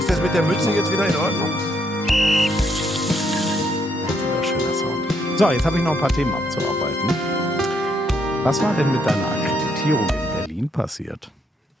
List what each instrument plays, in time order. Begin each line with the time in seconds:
Already playing: woodwind section C4 A#4
0.08 grand piano G#2 D#3 C4, steel-string acoustic guitar G#3 C4 D#4 A#4, woodwind section G#3 D#4, violin section D6, kick, closed hi-hat, tambourine
0.58 steel-string acoustic guitar C4 D#4 A#4, closed hi-hat, tambourine
1.08 steel-string acoustic guitar G#3 C4 D#4 A#4, snare, closed hi-hat, tambourine
1.59 closed hi-hat, tambourine
2.08 grand piano G#2 D#3 C4, woodwind section F4, violin section C6, kick, closed hi-hat
2.58 steel-string acoustic guitar C4 D#4 A#4, kick, closed hi-hat
3.07 steel-string acoustic guitar G#3 C4 D#4 A#4, violin section A#5, snare, closed hi-hat, tambourine
3.58 steel-string acoustic guitar C4 D#4 A#4, closed hi-hat, tambourine
4.08 steel-string acoustic guitar F3 C4 F4 G4, grand piano F3 G3 C4, woodwind section G3 F4 C5, violin section C6, closed hi-hat, tambourine
4.58 steel-string acoustic guitar C4 F4 G4, closed hi-hat, tambourine
5.08 steel-string acoustic guitar F3 C4 F4 G4, violin section D6, snare, closed hi-hat, tambourine
5.59 kick, closed hi-hat, tambourine
6.08 violin section C6, kick, closed hi-hat, tambourine
6.58 steel-string acoustic guitar C4 F4 G4, closed hi-hat
7.08 steel-string acoustic guitar F3 C4 F4 G4, grand piano F4, snare, closed hi-hat, tambourine
7.59 steel-string acoustic guitar C4 F4 G4, grand piano G4, closed hi-hat, tambourine
8.09 steel-string acoustic guitar C3 G3 A#3 D#4 G4, woodwind section C4 D#4 A#4, grand piano G4, violin section A#5, kick, closed hi-hat, tambourine
8.59 grand piano C3 D#3 A#3, steel-string acoustic guitar A#3 D#4 G4, closed hi-hat, tambourine
9.08 steel-string acoustic guitar G3 A#3 D#4 G4, grand piano D#5, snare, closed hi-hat, tambourine
9.59 closed hi-hat, tambourine
10.09 grand piano D#5, kick, closed hi-hat, tambourine